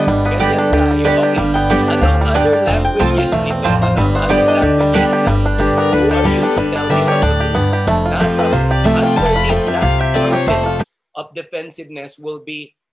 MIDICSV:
0, 0, Header, 1, 7, 480
1, 0, Start_track
1, 0, Tempo, 325027
1, 112, Time_signature, 4, 2, 24, 8
1, 16017, End_track
2, 0, Start_track
2, 0, Title_t, "Resonator guitar played with a steel bar"
2, 0, Program_c, 0, 25
2, 106, Note_on_c, 0, 74, 90
2, 364, Note_off_c, 0, 74, 0
2, 369, Note_on_c, 0, 71, 97
2, 581, Note_on_c, 0, 67, 78
2, 582, Note_off_c, 0, 71, 0
2, 841, Note_off_c, 0, 67, 0
2, 861, Note_on_c, 0, 69, 89
2, 1067, Note_off_c, 0, 69, 0
2, 1075, Note_on_c, 0, 71, 96
2, 1231, Note_off_c, 0, 71, 0
2, 1550, Note_on_c, 0, 74, 88
2, 1996, Note_off_c, 0, 74, 0
2, 2011, Note_on_c, 0, 77, 91
2, 2268, Note_off_c, 0, 77, 0
2, 2274, Note_on_c, 0, 79, 116
2, 2929, Note_off_c, 0, 79, 0
2, 2971, Note_on_c, 0, 77, 90
2, 3235, Note_off_c, 0, 77, 0
2, 3457, Note_on_c, 0, 74, 72
2, 3908, Note_off_c, 0, 74, 0
2, 3928, Note_on_c, 0, 77, 84
2, 4193, Note_off_c, 0, 77, 0
2, 4202, Note_on_c, 0, 79, 113
2, 4853, Note_off_c, 0, 79, 0
2, 4895, Note_on_c, 0, 77, 89
2, 5057, Note_off_c, 0, 77, 0
2, 5638, Note_on_c, 0, 72, 101
2, 5849, Note_off_c, 0, 72, 0
2, 5855, Note_on_c, 0, 71, 82
2, 6116, Note_off_c, 0, 71, 0
2, 6127, Note_on_c, 0, 72, 95
2, 6338, Note_off_c, 0, 72, 0
2, 6360, Note_on_c, 0, 74, 87
2, 6609, Note_off_c, 0, 74, 0
2, 6619, Note_on_c, 0, 75, 124
2, 6822, Note_off_c, 0, 75, 0
2, 6828, Note_on_c, 0, 74, 82
2, 7519, Note_off_c, 0, 74, 0
2, 16017, End_track
3, 0, Start_track
3, 0, Title_t, "Fiddle"
3, 0, Program_c, 1, 110
3, 8530, Note_on_c, 1, 70, 85
3, 8753, Note_on_c, 1, 71, 97
3, 8775, Note_off_c, 1, 70, 0
3, 9014, Note_off_c, 1, 71, 0
3, 9026, Note_on_c, 1, 69, 96
3, 9242, Note_on_c, 1, 67, 89
3, 9264, Note_off_c, 1, 69, 0
3, 9483, Note_off_c, 1, 67, 0
3, 9492, Note_on_c, 1, 69, 90
3, 9711, Note_on_c, 1, 71, 83
3, 9733, Note_off_c, 1, 69, 0
3, 9966, Note_off_c, 1, 71, 0
3, 9975, Note_on_c, 1, 74, 86
3, 10193, Note_on_c, 1, 76, 85
3, 10215, Note_off_c, 1, 74, 0
3, 10451, Note_off_c, 1, 76, 0
3, 10460, Note_on_c, 1, 73, 91
3, 10669, Note_on_c, 1, 74, 83
3, 10691, Note_off_c, 1, 73, 0
3, 11630, Note_off_c, 1, 74, 0
3, 12375, Note_on_c, 1, 71, 88
3, 12587, Note_on_c, 1, 72, 85
3, 12609, Note_off_c, 1, 71, 0
3, 12834, Note_off_c, 1, 72, 0
3, 12842, Note_on_c, 1, 74, 93
3, 13057, Note_on_c, 1, 76, 87
3, 13080, Note_off_c, 1, 74, 0
3, 13296, Note_off_c, 1, 76, 0
3, 13305, Note_on_c, 1, 79, 103
3, 13531, Note_on_c, 1, 81, 103
3, 13554, Note_off_c, 1, 79, 0
3, 13788, Note_off_c, 1, 81, 0
3, 13797, Note_on_c, 1, 83, 120
3, 14016, Note_on_c, 1, 79, 93
3, 14038, Note_off_c, 1, 83, 0
3, 14277, Note_on_c, 1, 76, 94
3, 14299, Note_off_c, 1, 79, 0
3, 14492, Note_on_c, 1, 77, 101
3, 14514, Note_off_c, 1, 76, 0
3, 14751, Note_on_c, 1, 76, 94
3, 14773, Note_off_c, 1, 77, 0
3, 14973, Note_on_c, 1, 74, 87
3, 14995, Note_off_c, 1, 76, 0
3, 15227, Note_off_c, 1, 74, 0
3, 15236, Note_on_c, 1, 73, 95
3, 15451, Note_on_c, 1, 72, 90
3, 15473, Note_off_c, 1, 73, 0
3, 15700, Note_on_c, 1, 69, 89
3, 15722, Note_off_c, 1, 72, 0
3, 15943, Note_on_c, 1, 67, 76
3, 15965, Note_off_c, 1, 69, 0
3, 16017, Note_off_c, 1, 67, 0
3, 16017, End_track
4, 0, Start_track
4, 0, Title_t, "Mandolin"
4, 0, Program_c, 2, 25
4, 584, Note_on_c, 2, 59, 87
4, 589, Note_on_c, 2, 67, 85
4, 595, Note_on_c, 2, 74, 98
4, 602, Note_on_c, 2, 79, 90
4, 733, Note_off_c, 2, 59, 0
4, 735, Note_off_c, 2, 67, 0
4, 738, Note_off_c, 2, 74, 0
4, 742, Note_off_c, 2, 79, 0
4, 1542, Note_on_c, 2, 59, 88
4, 1547, Note_on_c, 2, 67, 83
4, 1550, Note_on_c, 2, 74, 97
4, 1560, Note_on_c, 2, 79, 104
4, 1691, Note_off_c, 2, 59, 0
4, 1694, Note_off_c, 2, 67, 0
4, 1695, Note_off_c, 2, 74, 0
4, 1700, Note_off_c, 2, 79, 0
4, 2505, Note_on_c, 2, 59, 85
4, 2507, Note_on_c, 2, 67, 78
4, 2513, Note_on_c, 2, 74, 93
4, 2520, Note_on_c, 2, 79, 80
4, 2652, Note_off_c, 2, 59, 0
4, 2653, Note_off_c, 2, 67, 0
4, 2656, Note_off_c, 2, 74, 0
4, 2660, Note_off_c, 2, 79, 0
4, 3464, Note_on_c, 2, 59, 92
4, 3470, Note_on_c, 2, 67, 96
4, 3476, Note_on_c, 2, 74, 88
4, 3479, Note_on_c, 2, 79, 110
4, 3611, Note_off_c, 2, 59, 0
4, 3614, Note_off_c, 2, 67, 0
4, 3617, Note_off_c, 2, 74, 0
4, 3619, Note_off_c, 2, 79, 0
4, 4417, Note_on_c, 2, 60, 77
4, 4421, Note_on_c, 2, 65, 88
4, 4430, Note_on_c, 2, 72, 84
4, 4430, Note_on_c, 2, 81, 111
4, 4567, Note_off_c, 2, 60, 0
4, 4570, Note_off_c, 2, 65, 0
4, 4574, Note_off_c, 2, 72, 0
4, 4574, Note_off_c, 2, 81, 0
4, 5377, Note_on_c, 2, 60, 86
4, 5381, Note_on_c, 2, 65, 100
4, 5386, Note_on_c, 2, 72, 101
4, 5392, Note_on_c, 2, 81, 104
4, 5527, Note_off_c, 2, 60, 0
4, 5530, Note_off_c, 2, 65, 0
4, 5532, Note_off_c, 2, 72, 0
4, 5535, Note_off_c, 2, 81, 0
4, 6336, Note_on_c, 2, 59, 81
4, 6344, Note_on_c, 2, 67, 93
4, 6346, Note_on_c, 2, 74, 90
4, 6349, Note_on_c, 2, 79, 93
4, 6487, Note_off_c, 2, 59, 0
4, 6491, Note_off_c, 2, 67, 0
4, 6492, Note_off_c, 2, 74, 0
4, 6493, Note_off_c, 2, 79, 0
4, 7291, Note_on_c, 2, 59, 91
4, 7295, Note_on_c, 2, 67, 92
4, 7304, Note_on_c, 2, 74, 94
4, 7307, Note_on_c, 2, 79, 99
4, 7444, Note_off_c, 2, 59, 0
4, 7446, Note_off_c, 2, 67, 0
4, 7451, Note_off_c, 2, 74, 0
4, 7452, Note_off_c, 2, 79, 0
4, 16017, End_track
5, 0, Start_track
5, 0, Title_t, "Five-string banjo"
5, 0, Program_c, 3, 105
5, 0, Note_on_c, 3, 59, 55
5, 0, Note_on_c, 3, 62, 64
5, 117, Note_on_c, 3, 55, 74
5, 375, Note_off_c, 3, 59, 0
5, 381, Note_on_c, 3, 59, 61
5, 596, Note_on_c, 3, 67, 53
5, 856, Note_off_c, 3, 62, 0
5, 862, Note_on_c, 3, 62, 63
5, 1030, Note_off_c, 3, 59, 0
5, 1060, Note_off_c, 3, 67, 0
5, 1077, Note_on_c, 3, 67, 66
5, 1334, Note_off_c, 3, 55, 0
5, 1340, Note_on_c, 3, 55, 62
5, 1510, Note_off_c, 3, 62, 0
5, 1550, Note_on_c, 3, 62, 55
5, 1764, Note_off_c, 3, 67, 0
5, 1818, Note_on_c, 3, 67, 61
5, 1989, Note_off_c, 3, 55, 0
5, 2034, Note_on_c, 3, 55, 81
5, 2240, Note_off_c, 3, 62, 0
5, 2296, Note_on_c, 3, 59, 57
5, 2468, Note_off_c, 3, 67, 0
5, 2519, Note_on_c, 3, 67, 62
5, 2722, Note_off_c, 3, 55, 0
5, 2778, Note_on_c, 3, 62, 62
5, 2947, Note_off_c, 3, 59, 0
5, 2977, Note_off_c, 3, 67, 0
5, 2995, Note_on_c, 3, 67, 65
5, 3269, Note_on_c, 3, 55, 63
5, 3427, Note_off_c, 3, 62, 0
5, 3475, Note_on_c, 3, 62, 55
5, 3682, Note_off_c, 3, 67, 0
5, 3737, Note_on_c, 3, 67, 59
5, 3913, Note_off_c, 3, 55, 0
5, 3950, Note_off_c, 3, 67, 0
5, 3951, Note_off_c, 3, 62, 0
5, 3953, Note_on_c, 3, 60, 64
5, 4410, Note_off_c, 3, 60, 0
5, 4427, Note_on_c, 3, 60, 66
5, 4697, Note_on_c, 3, 65, 61
5, 4908, Note_on_c, 3, 57, 68
5, 5118, Note_off_c, 3, 60, 0
5, 5177, Note_on_c, 3, 60, 64
5, 5346, Note_off_c, 3, 65, 0
5, 5392, Note_on_c, 3, 53, 57
5, 5598, Note_off_c, 3, 57, 0
5, 5655, Note_on_c, 3, 65, 60
5, 5827, Note_off_c, 3, 60, 0
5, 5869, Note_off_c, 3, 53, 0
5, 5869, Note_off_c, 3, 65, 0
5, 5878, Note_on_c, 3, 55, 80
5, 6140, Note_on_c, 3, 59, 64
5, 6355, Note_on_c, 3, 67, 65
5, 6563, Note_off_c, 3, 55, 0
5, 6614, Note_on_c, 3, 62, 63
5, 6788, Note_off_c, 3, 59, 0
5, 6807, Note_off_c, 3, 67, 0
5, 6824, Note_on_c, 3, 67, 59
5, 7097, Note_on_c, 3, 55, 64
5, 7265, Note_off_c, 3, 62, 0
5, 7310, Note_on_c, 3, 62, 58
5, 7516, Note_off_c, 3, 67, 0
5, 7572, Note_on_c, 3, 67, 62
5, 7747, Note_off_c, 3, 55, 0
5, 7787, Note_on_c, 3, 55, 82
5, 7788, Note_off_c, 3, 62, 0
5, 7788, Note_off_c, 3, 67, 0
5, 8059, Note_on_c, 3, 62, 64
5, 8267, Note_on_c, 3, 67, 58
5, 8531, Note_on_c, 3, 59, 57
5, 8708, Note_off_c, 3, 62, 0
5, 8751, Note_on_c, 3, 62, 66
5, 8958, Note_off_c, 3, 67, 0
5, 9021, Note_on_c, 3, 67, 63
5, 9184, Note_off_c, 3, 59, 0
5, 9225, Note_off_c, 3, 55, 0
5, 9231, Note_on_c, 3, 55, 67
5, 9440, Note_off_c, 3, 62, 0
5, 9497, Note_on_c, 3, 62, 54
5, 9669, Note_off_c, 3, 67, 0
5, 9693, Note_off_c, 3, 55, 0
5, 9711, Note_on_c, 3, 55, 74
5, 9960, Note_off_c, 3, 62, 0
5, 9978, Note_on_c, 3, 62, 62
5, 10175, Note_off_c, 3, 55, 0
5, 10193, Note_on_c, 3, 55, 56
5, 10454, Note_on_c, 3, 67, 64
5, 10628, Note_off_c, 3, 62, 0
5, 10673, Note_on_c, 3, 62, 68
5, 10882, Note_off_c, 3, 55, 0
5, 10917, Note_off_c, 3, 67, 0
5, 10935, Note_on_c, 3, 67, 60
5, 11146, Note_on_c, 3, 59, 61
5, 11363, Note_off_c, 3, 62, 0
5, 11398, Note_off_c, 3, 67, 0
5, 11415, Note_on_c, 3, 67, 61
5, 11628, Note_off_c, 3, 59, 0
5, 11631, Note_off_c, 3, 67, 0
5, 11632, Note_on_c, 3, 57, 85
5, 11898, Note_on_c, 3, 65, 58
5, 12112, Note_on_c, 3, 67, 56
5, 12386, Note_on_c, 3, 60, 66
5, 12585, Note_off_c, 3, 65, 0
5, 12591, Note_on_c, 3, 65, 61
5, 12803, Note_off_c, 3, 67, 0
5, 12860, Note_on_c, 3, 67, 66
5, 12904, Note_off_c, 3, 57, 0
5, 13079, Note_on_c, 3, 57, 68
5, 13335, Note_off_c, 3, 65, 0
5, 13341, Note_on_c, 3, 65, 58
5, 13511, Note_off_c, 3, 67, 0
5, 13542, Note_off_c, 3, 57, 0
5, 13548, Note_on_c, 3, 55, 85
5, 13664, Note_off_c, 3, 55, 0
5, 13664, Note_on_c, 3, 57, 80
5, 13812, Note_off_c, 3, 65, 0
5, 13818, Note_on_c, 3, 65, 62
5, 14016, Note_off_c, 3, 57, 0
5, 14034, Note_on_c, 3, 57, 57
5, 14298, Note_on_c, 3, 67, 55
5, 14454, Note_off_c, 3, 60, 0
5, 14470, Note_off_c, 3, 65, 0
5, 14513, Note_on_c, 3, 65, 63
5, 14725, Note_off_c, 3, 57, 0
5, 14759, Note_off_c, 3, 67, 0
5, 14777, Note_on_c, 3, 67, 64
5, 14995, Note_on_c, 3, 60, 52
5, 15204, Note_off_c, 3, 65, 0
5, 15234, Note_off_c, 3, 67, 0
5, 15252, Note_on_c, 3, 67, 56
5, 15475, Note_on_c, 3, 57, 85
5, 15686, Note_off_c, 3, 60, 0
5, 15743, Note_on_c, 3, 65, 60
5, 15908, Note_off_c, 3, 67, 0
5, 15958, Note_on_c, 3, 67, 60
5, 16017, Note_off_c, 3, 57, 0
5, 16017, Note_off_c, 3, 65, 0
5, 16017, Note_off_c, 3, 67, 0
5, 16017, End_track
6, 0, Start_track
6, 0, Title_t, "Steel-string acoustic guitar"
6, 0, Program_c, 4, 25
6, 115, Note_on_c, 4, 43, 84
6, 579, Note_on_c, 4, 50, 83
6, 597, Note_on_c, 4, 55, 82
6, 605, Note_on_c, 4, 59, 80
6, 619, Note_on_c, 4, 67, 90
6, 1029, Note_off_c, 4, 43, 0
6, 1043, Note_off_c, 4, 50, 0
6, 1052, Note_off_c, 4, 55, 0
6, 1056, Note_off_c, 4, 59, 0
6, 1063, Note_off_c, 4, 67, 0
6, 1076, Note_on_c, 4, 50, 93
6, 1522, Note_off_c, 4, 50, 0
6, 1539, Note_on_c, 4, 50, 97
6, 1549, Note_on_c, 4, 55, 91
6, 1564, Note_on_c, 4, 59, 92
6, 1569, Note_on_c, 4, 67, 100
6, 2002, Note_off_c, 4, 50, 0
6, 2007, Note_off_c, 4, 55, 0
6, 2015, Note_off_c, 4, 59, 0
6, 2017, Note_off_c, 4, 67, 0
6, 2024, Note_on_c, 4, 43, 91
6, 2510, Note_on_c, 4, 50, 85
6, 2521, Note_on_c, 4, 55, 84
6, 2527, Note_on_c, 4, 59, 98
6, 2539, Note_on_c, 4, 67, 91
6, 2942, Note_off_c, 4, 43, 0
6, 2967, Note_off_c, 4, 50, 0
6, 2973, Note_off_c, 4, 55, 0
6, 2976, Note_off_c, 4, 59, 0
6, 2982, Note_off_c, 4, 67, 0
6, 3001, Note_on_c, 4, 45, 96
6, 3452, Note_off_c, 4, 45, 0
6, 3469, Note_on_c, 4, 43, 93
6, 3927, Note_off_c, 4, 43, 0
6, 3948, Note_on_c, 4, 41, 89
6, 4417, Note_on_c, 4, 53, 87
6, 4430, Note_on_c, 4, 57, 78
6, 4437, Note_on_c, 4, 60, 95
6, 4447, Note_on_c, 4, 65, 109
6, 4663, Note_off_c, 4, 65, 0
6, 4675, Note_off_c, 4, 53, 0
6, 4680, Note_on_c, 4, 65, 61
6, 4682, Note_off_c, 4, 57, 0
6, 4685, Note_off_c, 4, 60, 0
6, 4712, Note_on_c, 4, 60, 57
6, 4864, Note_off_c, 4, 41, 0
6, 4893, Note_off_c, 4, 65, 0
6, 4906, Note_on_c, 4, 40, 96
6, 4909, Note_off_c, 4, 60, 0
6, 5364, Note_off_c, 4, 40, 0
6, 5391, Note_on_c, 4, 41, 95
6, 5847, Note_off_c, 4, 41, 0
6, 5868, Note_on_c, 4, 43, 86
6, 6337, Note_on_c, 4, 50, 84
6, 6352, Note_on_c, 4, 55, 84
6, 6365, Note_on_c, 4, 59, 85
6, 6367, Note_on_c, 4, 67, 96
6, 6784, Note_off_c, 4, 43, 0
6, 6800, Note_off_c, 4, 50, 0
6, 6808, Note_off_c, 4, 55, 0
6, 6814, Note_off_c, 4, 59, 0
6, 6815, Note_off_c, 4, 67, 0
6, 6825, Note_on_c, 4, 50, 92
6, 7285, Note_off_c, 4, 50, 0
6, 7303, Note_on_c, 4, 50, 96
6, 7316, Note_on_c, 4, 55, 98
6, 7323, Note_on_c, 4, 59, 98
6, 7331, Note_on_c, 4, 67, 107
6, 7763, Note_off_c, 4, 50, 0
6, 7770, Note_off_c, 4, 55, 0
6, 7773, Note_off_c, 4, 59, 0
6, 7777, Note_off_c, 4, 67, 0
6, 7795, Note_on_c, 4, 43, 85
6, 8248, Note_on_c, 4, 50, 87
6, 8262, Note_on_c, 4, 55, 75
6, 8270, Note_on_c, 4, 59, 79
6, 8281, Note_on_c, 4, 67, 91
6, 8708, Note_off_c, 4, 43, 0
6, 8716, Note_off_c, 4, 50, 0
6, 8723, Note_off_c, 4, 55, 0
6, 8727, Note_off_c, 4, 59, 0
6, 8733, Note_off_c, 4, 67, 0
6, 8759, Note_on_c, 4, 50, 91
6, 9193, Note_off_c, 4, 50, 0
6, 9211, Note_on_c, 4, 50, 94
6, 9225, Note_on_c, 4, 55, 95
6, 9238, Note_on_c, 4, 59, 93
6, 9241, Note_on_c, 4, 67, 101
6, 9459, Note_off_c, 4, 67, 0
6, 9473, Note_off_c, 4, 50, 0
6, 9476, Note_on_c, 4, 67, 59
6, 9480, Note_off_c, 4, 55, 0
6, 9486, Note_off_c, 4, 59, 0
6, 9504, Note_on_c, 4, 59, 43
6, 9692, Note_off_c, 4, 67, 0
6, 9705, Note_off_c, 4, 59, 0
6, 9709, Note_on_c, 4, 43, 80
6, 10187, Note_on_c, 4, 50, 89
6, 10198, Note_on_c, 4, 55, 78
6, 10210, Note_on_c, 4, 59, 82
6, 10212, Note_on_c, 4, 67, 93
6, 10626, Note_off_c, 4, 43, 0
6, 10647, Note_off_c, 4, 50, 0
6, 10652, Note_off_c, 4, 55, 0
6, 10658, Note_off_c, 4, 59, 0
6, 10659, Note_off_c, 4, 67, 0
6, 10664, Note_on_c, 4, 45, 85
6, 11125, Note_off_c, 4, 45, 0
6, 11149, Note_on_c, 4, 43, 89
6, 11608, Note_off_c, 4, 43, 0
6, 11630, Note_on_c, 4, 41, 93
6, 12110, Note_on_c, 4, 53, 79
6, 12119, Note_on_c, 4, 57, 83
6, 12130, Note_on_c, 4, 60, 95
6, 12145, Note_on_c, 4, 65, 101
6, 12547, Note_off_c, 4, 41, 0
6, 12569, Note_off_c, 4, 53, 0
6, 12573, Note_off_c, 4, 57, 0
6, 12579, Note_off_c, 4, 60, 0
6, 12586, Note_off_c, 4, 65, 0
6, 12594, Note_on_c, 4, 48, 88
6, 13057, Note_on_c, 4, 53, 94
6, 13073, Note_on_c, 4, 57, 90
6, 13083, Note_on_c, 4, 60, 96
6, 13091, Note_on_c, 4, 65, 98
6, 13510, Note_off_c, 4, 48, 0
6, 13523, Note_off_c, 4, 53, 0
6, 13531, Note_off_c, 4, 57, 0
6, 13536, Note_off_c, 4, 60, 0
6, 13540, Note_off_c, 4, 65, 0
6, 13542, Note_on_c, 4, 41, 84
6, 14018, Note_on_c, 4, 53, 80
6, 14029, Note_on_c, 4, 57, 88
6, 14041, Note_on_c, 4, 60, 87
6, 14051, Note_on_c, 4, 65, 83
6, 14263, Note_off_c, 4, 65, 0
6, 14278, Note_off_c, 4, 53, 0
6, 14281, Note_on_c, 4, 65, 58
6, 14284, Note_off_c, 4, 57, 0
6, 14290, Note_off_c, 4, 60, 0
6, 14313, Note_on_c, 4, 60, 52
6, 14464, Note_off_c, 4, 41, 0
6, 14496, Note_off_c, 4, 65, 0
6, 14502, Note_on_c, 4, 48, 97
6, 14512, Note_off_c, 4, 60, 0
6, 14978, Note_on_c, 4, 53, 84
6, 14989, Note_on_c, 4, 57, 86
6, 15000, Note_on_c, 4, 60, 108
6, 15009, Note_on_c, 4, 65, 104
6, 15220, Note_off_c, 4, 65, 0
6, 15238, Note_on_c, 4, 65, 55
6, 15239, Note_off_c, 4, 53, 0
6, 15244, Note_off_c, 4, 57, 0
6, 15250, Note_off_c, 4, 60, 0
6, 15270, Note_on_c, 4, 60, 50
6, 15425, Note_off_c, 4, 48, 0
6, 15455, Note_off_c, 4, 65, 0
6, 15466, Note_on_c, 4, 41, 85
6, 15471, Note_off_c, 4, 60, 0
6, 15938, Note_on_c, 4, 53, 82
6, 15952, Note_on_c, 4, 57, 90
6, 15968, Note_on_c, 4, 60, 87
6, 16017, Note_off_c, 4, 41, 0
6, 16017, Note_off_c, 4, 53, 0
6, 16017, Note_off_c, 4, 57, 0
6, 16017, Note_off_c, 4, 60, 0
6, 16017, End_track
7, 0, Start_track
7, 0, Title_t, "Upright bass"
7, 0, Program_c, 5, 32
7, 104, Note_on_c, 5, 31, 85
7, 685, Note_off_c, 5, 31, 0
7, 1052, Note_on_c, 5, 38, 84
7, 1636, Note_off_c, 5, 38, 0
7, 2023, Note_on_c, 5, 31, 95
7, 2604, Note_off_c, 5, 31, 0
7, 2976, Note_on_c, 5, 38, 89
7, 3559, Note_off_c, 5, 38, 0
7, 3945, Note_on_c, 5, 29, 98
7, 4236, Note_off_c, 5, 29, 0
7, 4423, Note_on_c, 5, 36, 86
7, 4833, Note_off_c, 5, 36, 0
7, 4909, Note_on_c, 5, 35, 81
7, 5316, Note_off_c, 5, 35, 0
7, 5386, Note_on_c, 5, 33, 82
7, 5794, Note_off_c, 5, 33, 0
7, 5865, Note_on_c, 5, 31, 101
7, 6445, Note_off_c, 5, 31, 0
7, 6820, Note_on_c, 5, 38, 84
7, 7402, Note_off_c, 5, 38, 0
7, 7777, Note_on_c, 5, 31, 101
7, 8360, Note_off_c, 5, 31, 0
7, 8751, Note_on_c, 5, 38, 81
7, 9330, Note_off_c, 5, 38, 0
7, 9697, Note_on_c, 5, 31, 86
7, 10280, Note_off_c, 5, 31, 0
7, 10663, Note_on_c, 5, 38, 77
7, 11245, Note_off_c, 5, 38, 0
7, 11623, Note_on_c, 5, 29, 89
7, 12205, Note_off_c, 5, 29, 0
7, 12589, Note_on_c, 5, 36, 81
7, 13170, Note_off_c, 5, 36, 0
7, 13553, Note_on_c, 5, 29, 97
7, 14133, Note_off_c, 5, 29, 0
7, 14500, Note_on_c, 5, 36, 79
7, 15084, Note_off_c, 5, 36, 0
7, 15462, Note_on_c, 5, 29, 95
7, 16017, Note_off_c, 5, 29, 0
7, 16017, End_track
0, 0, End_of_file